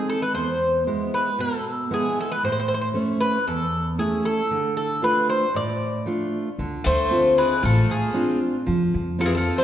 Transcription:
Already playing: G#3 C4 D#4
0.10 A4
0.22 B4
0.34 E2 C5
0.87 G#3 B3 E4
1.14 B4
1.39 B2 A4
1.91 G#3 B3 E4 G#4
2.21 A4
2.32 B4
2.43 A2 C5
2.52 C5
2.60 C5
2.68 C5
2.74 C5
2.81 C5
2.94 A3 C#4 E4
3.21 B4
3.48 E2 A4
3.98 A3 C#4 E4 G#4
4.25 A4
4.51 D3
4.77 A4
5.02 A3 D4 F4 B4
5.30 C5
5.54 A2 D5
6.06 A3 D4 F4
6.59 D2 D3
6.84 D2 A3 C5
7.10 C4 D4 F4
7.38 G#3 B4
7.63 A1 F3 A3 A4
7.90 F3 G#4
8.14 C4 D4 F4
8.66 F2 F3
8.94 F2
9.19 F3 C4 F4 A4
9.25 E3 G#4
9.35 F3 A4
9.58 A3 C5

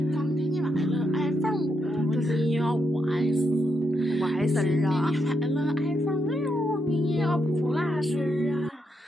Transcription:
Already playing: D#3
0.00 D#4
0.13 D#4
0.31 F#4
0.62 C#4
0.74 F#3 D#4
0.93 D#4
1.06 F#4
1.36 D#4
1.53 F#4
1.67 D#4
1.85 F#4
1.97 D#3 A#3
2.27 D#3 A#4
2.46 A#3
2.59 F#4
2.76 C#4
3.07 F#4
3.20 A#3 C#4
3.38 F#4
3.52 A#3
3.82 F#4
3.99 A#3
4.12 F#4
4.29 C#4
4.41 D#3 G#4
4.71 D#3 C#4
4.90 D#4
5.03 D#4
5.21 G#4
5.50 C#4
5.63 D#4
5.81 D#4
5.95 G#4
6.26 D#4
6.42 G#4
6.56 D#4
6.73 F#4
6.87 D#3 A#3
7.17 D#3 A#4
7.35 A#3
7.48 F#4
7.65 D#4
7.96 F#4
8.09 A#3
8.26 F#4
8.39 A#3

